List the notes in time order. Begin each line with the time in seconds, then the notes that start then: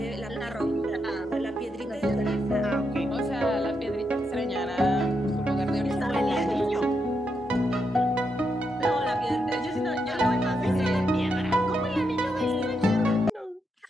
Already playing: C#2 C#5
0.36 G#4
0.60 C#4 E4 G#4
0.84 B4
1.08 B4
1.32 C#4
1.56 G#4
1.80 B4
2.03 C#2 C#4
2.26 E4
2.49 B3 D#5
2.72 C#4
2.95 C#4 E4
3.19 G#4
3.41 C#4 B4 E5
3.64 E4
3.87 G#4
4.10 C#4
4.33 B3
4.56 G#4
4.78 C#2 C#4 F#5
5.01 E4
5.24 G#2
5.47 C#4
5.68 C#4 E4
5.91 G#4
6.14 C#4 B4 G#5
6.37 E4
6.59 G#4
6.82 C#4
7.04 B3
7.27 G#4
7.50 B1 B4
7.73 D#5
7.94 B3 F#5
8.17 B4
8.39 D#4 D#5
8.61 F#5
8.83 B4 G#5
9.07 D#5
9.30 D#4
9.52 B4
9.75 B3
9.97 F#5
10.19 B1 B4 A5
10.42 D#5
10.65 F#2
10.86 B4
11.08 D#4 D#5
11.31 F#5
11.52 B4 B5
11.74 D#5
11.96 D#4
12.18 B4
12.41 B3
12.62 F#5
12.83 A1 A4
13.05 C#5